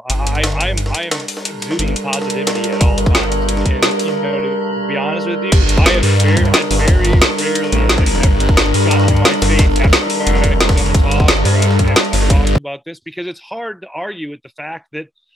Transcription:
0.10 G1 G3 D4 A4 A#4, closed hi-hat, ride
0.27 closed hi-hat, ride
0.35 ride
0.44 snare, closed hi-hat, ride
0.52 ride
0.61 closed hi-hat, ride
0.77 closed hi-hat, ride
0.86 snare
0.94 closed hi-hat, ride
1.03 ride
1.11 snare, closed hi-hat, ride
1.20 closed hi-hat
1.28 closed hi-hat, open hi-hat
1.37 snare
1.45 closed hi-hat, ride
1.62 closed hi-hat, ride
1.71 snare
1.79 G1, closed hi-hat, ride
1.88 ride
1.96 closed hi-hat, ride
2.13 closed hi-hat, ride
2.22 snare
2.30 closed hi-hat, ride
2.47 snare, closed hi-hat, ride
2.55 snare, closed hi-hat
2.64 closed hi-hat, ride
2.72 snare
2.81 G1, kick, closed hi-hat, ride
2.98 closed hi-hat, ride
3.06 kick, ride
3.15 snare, closed hi-hat, ride
3.23 ride
3.32 closed hi-hat, ride
3.49 closed hi-hat, ride
3.57 snare
3.66 kick, closed hi-hat
3.83 snare, closed hi-hat, ride
3.91 closed hi-hat
3.99 closed hi-hat, open hi-hat
4.08 snare
5.52 G1 G3 D4 A4 A#4, kick, closed hi-hat, ride, crash
5.69 closed hi-hat, ride
5.78 kick, ride
5.86 snare, closed hi-hat, ride
5.94 ride
6.03 G2, open hi-hat, ride
6.20 closed hi-hat, ride
6.28 snare
6.37 kick, closed hi-hat, ride
6.45 ride
6.54 snare, closed hi-hat, ride
6.62 closed hi-hat
6.71 G1, open hi-hat
6.79 snare
6.88 kick, closed hi-hat, ride
7.05 closed hi-hat, ride
7.13 kick
7.22 snare, closed hi-hat, ride
7.30 snare
7.38 open hi-hat, ride
7.55 closed hi-hat, ride
7.64 snare
7.72 A1, closed hi-hat, ride
7.89 snare, closed hi-hat, ride
7.98 kick, snare, closed hi-hat
8.06 open hi-hat, ride
8.15 snare
8.23 G1, kick, closed hi-hat, ride
8.40 closed hi-hat, ride
8.49 kick, ride
8.57 snare, closed hi-hat, ride
8.66 ride
8.74 G2, open hi-hat, ride
8.91 closed hi-hat, ride
9.00 snare
9.08 kick, closed hi-hat, ride
9.17 ride
9.25 snare, closed hi-hat, ride
9.34 closed hi-hat
9.42 G1, snare, open hi-hat, ride
9.50 snare
9.59 kick, snare, closed hi-hat, ride
9.76 closed hi-hat, ride
9.84 kick
9.93 snare, closed hi-hat, ride
10.01 snare
10.10 open hi-hat, ride
10.27 F1, closed hi-hat, ride
10.35 snare
10.44 kick, closed hi-hat, ride
10.61 snare, closed hi-hat, ride
10.69 kick, snare, closed hi-hat, ride
10.78 open hi-hat, ride
10.86 ride
10.94 G1 D5, kick, closed hi-hat, ride
11.11 closed hi-hat, ride
11.20 kick, ride
11.28 snare, closed hi-hat, ride
11.37 ride
11.45 G2, open hi-hat, ride
11.62 closed hi-hat, ride
11.71 snare
11.79 kick, closed hi-hat, ride
11.88 ride
11.96 snare, closed hi-hat, ride
12.05 closed hi-hat
12.13 G1, open hi-hat
12.22 snare
12.30 kick, closed hi-hat, ride
12.47 closed hi-hat, ride

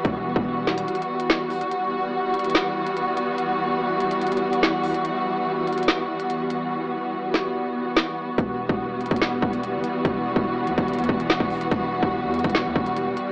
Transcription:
Already playing: E3 G3 B3 F#4
0.05 E1, kick, closed hi-hat
0.26 D#1
0.36 E1, kick
0.67 snare, closed hi-hat
0.78 closed hi-hat
0.88 closed hi-hat
0.95 closed hi-hat
1.02 closed hi-hat
1.20 closed hi-hat
1.30 snare
1.50 open hi-hat
1.61 closed hi-hat
1.71 E3 B3, closed hi-hat
2.34 closed hi-hat
2.39 closed hi-hat
2.44 closed hi-hat
2.50 closed hi-hat
2.55 snare
2.87 closed hi-hat
2.97 closed hi-hat
3.17 closed hi-hat
3.38 closed hi-hat
4.00 closed hi-hat
4.11 closed hi-hat
4.22 closed hi-hat
4.27 closed hi-hat
4.32 closed hi-hat
4.37 closed hi-hat
4.53 closed hi-hat
4.63 snare
4.84 open hi-hat
4.94 closed hi-hat
5.05 B3, closed hi-hat
5.67 closed hi-hat
5.73 closed hi-hat
5.78 closed hi-hat
5.83 closed hi-hat
5.88 snare
6.20 closed hi-hat
6.30 closed hi-hat
6.50 closed hi-hat
7.34 snare
7.97 snare
8.38 E1 E3 G3 F#4, kick, closed hi-hat
8.69 E1, kick
9.01 closed hi-hat
9.06 closed hi-hat
9.11 E1, kick, closed hi-hat
9.16 closed hi-hat
9.22 snare
9.42 E1, kick
9.53 closed hi-hat
9.63 closed hi-hat
9.74 G1
9.84 closed hi-hat
10.05 E1, kick, closed hi-hat
10.36 E1, kick
10.67 E2, closed hi-hat
10.78 E1, kick, closed hi-hat
10.88 closed hi-hat
10.93 closed hi-hat
10.99 E2, closed hi-hat
11.04 closed hi-hat
11.09 E1, kick
11.20 closed hi-hat
11.30 snare
11.40 E1, kick
11.50 open hi-hat
11.61 closed hi-hat
11.71 E1 G3, kick, closed hi-hat
12.03 E1, kick
12.23 E2
12.34 closed hi-hat
12.39 closed hi-hat
12.44 E1, kick, closed hi-hat
12.50 closed hi-hat
12.55 snare
12.65 E2
12.76 E1, kick
12.86 closed hi-hat
12.97 closed hi-hat
13.17 closed hi-hat

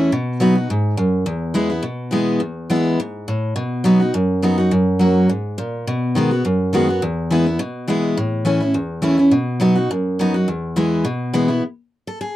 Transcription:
Already playing: E3 A3 C#4 E4
0.12 B2
0.40 F#3 B3 D#4 F#4
0.55 D#4 F#4
0.70 G#2
0.97 F#2
1.26 E2
1.54 E3 G#3 B3 E4
1.70 B3 E4
1.83 B2
2.11 E3 G#3 B3 E4
2.40 E2
2.70 E3 G#3 B3 E4
3.00 G#2
3.28 A2
3.56 B2
3.84 F#3 B3 D#4 F#4
4.00 D#4 F#4
4.14 F#2
4.42 F#3 B3 D#4 F#4
4.58 D#4 F#4
4.71 F#2
4.99 F#3 A#3 C#4 F#4
5.29 G#2
5.58 A#2
5.87 B2
6.15 D#3 G#3 B3 F#4
6.31 B3 F#4
6.45 F#2
6.73 D#3 G#3 B3 F#4
6.88 B3 F#4
7.02 E2
7.31 E3 G#3 B3 E4
7.46 B3 E4
7.59 B2
7.88 E3 G#3 B3 E4
8.17 A2
8.45 E3 A3 C#4 E4
8.60 C#4 E4
8.74 E2
9.02 E3 A3 C#4 E4
9.18 C#4 E4
9.31 B2
9.60 F#3 B3 D#4 F#4
9.75 D#4 F#4
9.91 F#2
10.19 F#3 B3 D#4 F#4
10.34 D#4 F#4
10.48 E2
10.76 E3 G#3 B3 E4
11.05 B2
11.33 E3 G#3 B3 E4
11.48 B3 E4
12.07 A4
12.21 G#4

